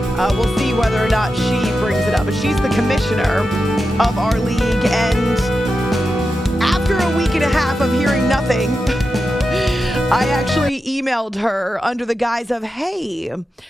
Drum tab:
HH |xxxx-xxxxxxx-xox|xxxx-xxxxxxx-xox|xxxx-xxxxxxx-xox|xxxx-xxxxxxx-xox|
SD |----o-------o---|----o-------o---|----o-------o---|----o-------o---|
BD |--oo--o-o-------|o--o--o-o-----o-|o-oo--o-o-------|o-oo--o-o-----o-|

HH |xxxx-xxxxxxx-xox|
SD |----o-------o---|
BD |--oo--o-o-------|